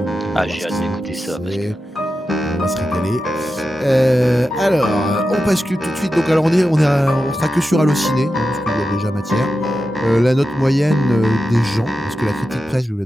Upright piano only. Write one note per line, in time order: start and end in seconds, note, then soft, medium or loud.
0.00 0.68 D#3 soft
0.00 0.68 G#3 soft
0.00 2.30 A#3 medium
0.00 0.70 C4 medium
0.00 2.31 A#4 medium
0.00 2.31 C5 medium
0.69 0.98 D#3 soft
0.69 0.98 G#3 soft
0.69 0.98 C4 soft
1.96 2.57 D#5 medium
1.96 2.58 D#6 medium
2.29 4.80 G3 medium
2.29 4.81 A#3 soft
2.29 4.81 D#4 medium
2.60 2.91 D#5 medium
2.60 2.90 D#6 loud
2.92 3.23 D5 medium
2.92 3.25 D6 medium
3.24 4.17 C5 medium
3.24 4.16 C6 medium
4.51 4.82 A#4 medium
4.51 4.84 A#5 medium
4.83 5.76 G3 medium
4.83 5.76 A#3 soft
4.83 5.76 D#4 medium
4.83 5.14 D5 medium
4.83 5.16 D6 loud
5.14 6.40 D#5 medium
5.14 6.39 D#6 medium
7.07 8.00 D5 medium
7.07 8.06 D6 loud
7.71 8.14 G3 medium
7.71 8.14 B3 medium
7.71 8.14 D4 medium
8.03 8.34 C5 medium
8.03 8.33 C6 medium
8.34 8.65 B4 medium
8.34 8.67 B5 medium
8.66 9.27 D5 medium
8.66 9.26 D6 medium
9.30 9.60 B2 medium
9.30 9.60 G3 medium
9.30 9.60 D4 medium
9.30 9.61 C5 medium
9.30 9.60 C6 loud
9.62 10.87 B4 medium
9.62 10.86 B5 medium
10.90 11.82 G3 medium
10.90 11.82 B3 medium
10.90 11.82 D4 medium